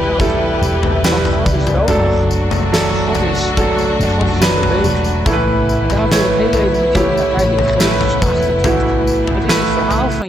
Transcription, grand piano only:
0.00 1.90 B2 medium
0.00 0.20 G3 medium
0.00 0.21 E4 medium
0.00 0.16 G4 medium
0.00 1.05 B4 medium
0.20 1.00 G3 medium
0.20 1.00 E4 medium
0.20 1.01 A4 medium
1.04 1.84 G3 medium
1.04 1.84 E4 medium
1.04 1.85 B4 medium
1.88 2.69 F#3 medium
1.88 2.69 D4 medium
1.88 2.69 A4 medium
2.72 3.53 F#3 medium
2.72 3.53 D4 medium
2.72 3.53 A4 medium
3.57 4.37 F#3 medium
3.57 4.38 D4 medium
3.57 4.38 A4 medium
4.41 5.22 F#3 medium
4.41 5.22 D4 medium
4.41 5.22 B4 loud
5.25 6.49 A2 medium
5.25 6.49 E3 medium
5.25 6.06 A3 medium
5.25 6.07 E4 medium
5.25 5.33 A4 medium
5.33 6.10 B4 medium
6.11 6.91 A3 medium
6.11 6.91 E4 medium
6.11 6.92 C#5 medium
6.95 7.76 A3 medium
6.95 7.76 E4 medium
6.95 7.76 G4 medium
7.79 8.60 A3 medium
7.79 8.60 E4 medium
7.79 8.60 B4 medium
8.64 9.87 A2 medium
8.64 9.87 E3 medium
8.64 9.45 A3 medium
8.64 9.45 E4 medium
8.64 9.45 F#4 medium
9.48 10.22 A3 medium
9.48 10.22 E4 medium
9.48 10.22 B4 loud

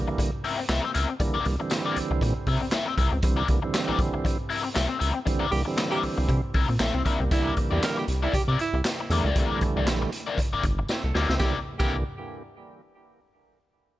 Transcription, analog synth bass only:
0.69 0.80 C2 loud
0.95 1.06 C#2 medium
1.46 1.57 C2 loud
1.96 2.02 C2 soft
2.10 2.19 C2 medium
2.22 2.33 A#2 loud
2.47 2.58 C3 loud
2.98 3.09 C2 medium
3.12 3.21 C#2 medium
3.23 3.43 C2 loud
3.49 3.60 C2 loud
3.88 3.93 A#1 medium
3.99 4.10 A#1 medium
4.76 4.87 C2 medium
5.01 5.12 C#2 loud
5.52 5.63 C2 medium
6.03 6.09 C2 soft
6.18 6.27 C2 loud
6.29 6.40 C3 medium
6.55 6.66 C2 loud
6.69 6.78 A#2 medium
6.80 6.91 A#1 loud
6.94 7.03 C2 medium
7.19 7.28 C2 medium
7.31 7.51 C2 loud
7.71 7.80 E2 medium
8.08 8.28 C2 medium
8.34 8.39 C3 soft
8.48 8.56 C3 medium
8.73 8.82 C2 medium
9.10 9.21 E2 loud
9.24 9.33 C#2 medium
9.36 9.47 C2 loud
9.75 9.88 C2 medium
9.87 10.06 A#1 medium
10.52 10.57 G1 soft
10.64 10.83 G1 loud
11.04 11.12 C2 medium
11.15 11.26 D2 loud
11.29 11.38 C#2 loud
11.40 11.55 C2 medium
11.80 12.04 C2 loud

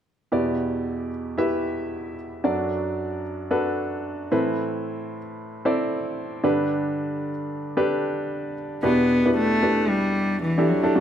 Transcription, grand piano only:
0.32 2.41 E2 medium
0.32 2.41 B2 soft
0.32 1.08 E4 medium
0.32 1.08 G4 medium
0.32 1.09 B4 medium
0.32 1.09 D5 medium
1.38 2.14 E4 medium
1.38 2.15 G4 medium
1.38 2.15 B4 medium
1.38 2.15 E5 medium
2.44 4.27 F#2 medium
2.44 4.27 F#3 medium
2.44 3.21 D4 medium
2.44 3.21 F#4 medium
2.44 3.21 A4 medium
2.44 3.21 D5 medium
3.51 4.28 D4 medium
3.51 4.28 F#4 medium
3.51 4.28 A4 medium
3.51 4.28 B4 medium
4.32 6.41 A2 soft
4.32 6.40 E3 soft
4.32 5.17 C4 medium
4.32 5.17 E4 medium
4.32 5.17 A4 medium
4.32 5.18 B4 medium
5.65 6.41 C4 medium
5.65 6.41 E4 medium
5.65 6.42 A4 medium
5.65 6.42 D5 medium
6.44 8.53 G2 soft
6.44 8.53 D3 medium
6.44 7.30 D4 medium
6.44 7.30 G4 medium
6.44 7.30 A4 medium
6.44 7.30 B4 medium
7.77 8.53 D4 medium
7.77 8.54 G4 medium
7.77 8.53 A4 medium
7.77 8.54 B4 medium
8.83 10.92 E2 soft
8.83 10.92 B2 soft
8.83 9.12 D4 medium
8.83 9.12 E4 medium
8.83 9.12 G4 medium
8.83 9.12 B4 medium
9.25 9.53 D4 medium
9.25 9.53 E4 medium
9.25 9.53 G4 medium
9.25 9.54 B4 medium
9.62 10.31 D4 medium
9.62 10.31 E4 medium
9.62 10.31 G4 medium
9.62 10.31 B4 medium
10.58 10.76 D4 medium
10.58 10.76 E4 medium
10.58 10.76 G4 medium
10.58 10.76 A4 medium
10.83 10.92 D4 medium
10.83 10.92 E4 medium
10.83 10.92 G4 medium
10.83 10.93 A4 medium
10.95 11.00 F#2 medium
10.95 11.00 F#3 soft
10.95 11.00 A3 medium
10.95 11.00 D4 medium
10.95 11.00 F#4 medium
10.95 11.00 A4 medium

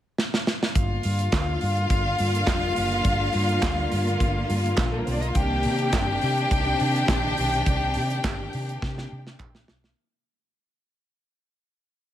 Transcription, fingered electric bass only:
0.76 0.98 G1 loud
1.05 1.27 G2 loud
1.33 1.55 D2 loud
1.62 1.85 G2 medium
1.91 2.13 G1 loud
2.20 2.42 G2 medium
2.47 2.70 F1 medium
2.77 3.00 F#1 medium
3.05 3.28 G1 loud
3.35 3.57 G2 medium
3.63 3.85 D2 medium
3.92 4.15 G2 medium
4.21 4.43 G1 medium
4.50 4.72 G2 loud
4.78 5.01 A#1 medium
5.07 5.30 B1 medium
5.36 5.67 C2 loud
5.65 5.95 C3 medium
5.93 6.16 G1 medium
6.23 6.45 C3 medium
6.51 6.74 C2 loud
6.81 7.03 C3 loud
7.09 7.32 A#1 medium
7.38 7.61 B1 medium
7.67 7.97 C2 loud
7.96 8.19 C3 medium
8.24 8.47 G1 medium
8.54 8.77 C3 medium
8.83 9.05 C3 loud
9.12 9.34 C3 loud
9.40 9.63 A#1 medium
9.69 9.92 B1 medium

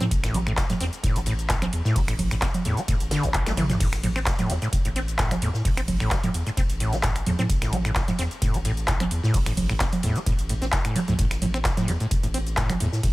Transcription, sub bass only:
0.00 0.08 A2 loud
0.11 0.64 A1 loud
0.80 0.89 E2 medium
1.03 1.13 E1 loud
1.16 1.68 A1 medium
1.73 1.82 E2 loud
1.85 1.93 A2 loud
1.96 2.49 A1 loud
2.65 2.74 E2 medium
2.88 2.97 E1 loud
3.01 3.11 A1 medium
3.11 3.20 G1 medium
3.23 3.76 A1 medium
3.80 4.34 A1 loud
4.50 4.59 E2 medium
4.73 4.82 E1 loud
4.85 5.37 A1 medium
5.42 5.51 E2 loud
5.54 5.62 A2 loud
5.65 6.18 A1 loud
6.34 6.43 E2 medium
6.57 6.66 E1 loud
6.69 7.22 A1 medium
7.26 7.36 E2 loud
7.39 7.47 A2 loud
7.49 8.03 A1 loud
8.19 8.28 E2 medium
8.42 8.51 E1 loud
8.54 9.07 A1 medium
9.11 9.20 E2 loud
9.23 9.31 A2 loud
9.34 9.87 A1 loud
10.03 10.12 E2 medium
10.26 10.36 E1 loud
10.39 10.61 A1 medium
10.62 10.70 A1 loud
11.08 11.16 D2 medium
11.19 11.72 A1 loud
11.88 11.97 E2 medium
12.11 12.20 E1 loud
12.23 12.76 A1 medium
12.80 12.89 E2 loud
12.93 13.01 A2 loud
13.03 13.12 A1 loud

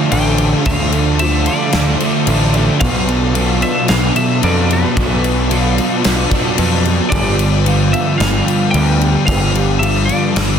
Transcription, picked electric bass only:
0.12 0.53 A1 loud
0.66 1.48 D2 loud
1.74 1.94 D2 medium
2.27 2.68 A1 medium
2.81 3.63 B1 loud
3.90 4.10 B1 medium
4.43 4.84 F2 loud
4.97 5.78 B1 loud
6.05 6.25 B1 medium
6.59 6.99 F2 medium
7.12 7.94 G1 loud
8.20 8.41 G1 medium
8.74 9.15 D2 medium
9.28 10.10 G1 loud
10.37 10.57 G1 medium

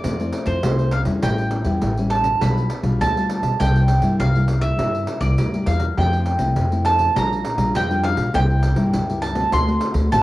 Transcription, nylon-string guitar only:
0.03 0.60 F3 medium
0.03 0.13 A3 medium
0.03 0.13 C4 soft
0.03 0.13 E4 medium
0.20 0.59 A3 medium
0.20 0.59 C4 medium
0.20 0.59 E4 medium
0.64 1.20 C3 medium
0.64 0.91 A3 medium
0.64 0.92 C4 soft
0.64 0.92 E4 medium
1.06 1.61 G3 medium
1.06 1.62 C#4 medium
1.06 1.62 E4 medium
1.24 1.80 A2 medium
1.66 1.91 G3 medium
1.66 1.91 C#4 medium
1.66 1.92 E4 medium
1.83 2.39 E3 medium
1.98 2.37 G3 medium
1.98 2.38 C#4 medium
1.98 2.38 E4 medium
2.42 2.98 B2 medium
2.42 2.69 G3 medium
2.42 2.70 D4 medium
2.42 2.70 F4 medium
2.83 3.09 G3 medium
2.83 3.10 D4 medium
2.83 3.10 F4 medium
3.01 3.57 B2 medium
3.16 3.56 G3 medium
3.16 3.56 D4 medium
3.16 3.56 F4 medium
3.61 4.17 C3 medium
3.61 3.88 G3 medium
3.61 3.88 A#3 medium
3.61 3.88 E4 medium
4.02 4.28 G3 medium
4.02 4.29 A#3 medium
4.02 4.29 E4 medium
4.20 4.76 G2 soft
4.36 4.75 G3 medium
4.36 4.75 A#3 medium
4.36 4.75 E4 medium
4.79 5.35 C3 medium
4.79 5.19 G3 soft
4.79 5.19 A#3 soft
4.79 5.19 E4 medium
5.21 5.47 G3 soft
5.21 5.47 A#3 medium
5.21 5.47 E4 medium
5.38 5.94 G2 medium
5.54 5.93 G3 medium
5.54 5.93 A#3 medium
5.54 5.93 E4 medium
5.97 6.54 F3 medium
5.97 6.37 A3 medium
5.97 6.37 C4 medium
5.97 6.37 E4 medium
6.39 6.65 A3 medium
6.39 6.65 C4 medium
6.39 6.65 E4 medium
6.56 7.13 C3 medium
6.72 7.11 A3 medium
6.72 7.11 C4 medium
6.72 7.12 E4 medium
7.15 7.72 A#2 medium
7.15 7.43 G3 soft
7.15 7.43 D4 soft
7.15 7.44 F4 medium
7.57 7.83 G3 medium
7.57 7.83 D4 medium
7.57 7.84 F4 medium
7.74 8.31 F3 medium
7.90 8.29 G3 medium
7.90 8.29 D4 medium
7.90 8.30 F4 medium
8.33 8.90 C3 medium
8.33 8.74 G3 medium
8.33 8.74 A#3 medium
8.33 8.74 E4 medium
8.75 9.02 G3 medium
8.75 9.02 A#3 medium
8.75 9.02 E4 medium
8.93 9.49 G2 medium
9.09 9.33 G3 medium
9.09 9.34 A#3 medium
9.09 9.34 E4 medium
9.35 9.61 A3 medium
9.35 9.62 C4 medium
9.35 9.62 F#4 medium
9.52 10.09 D3 medium
9.68 10.07 A3 medium
9.68 10.07 C4 medium
9.68 10.08 F#4 medium
10.11 10.22 A2 medium
10.11 10.22 A3 medium
10.11 10.22 C4 medium
10.11 10.22 F#4 medium

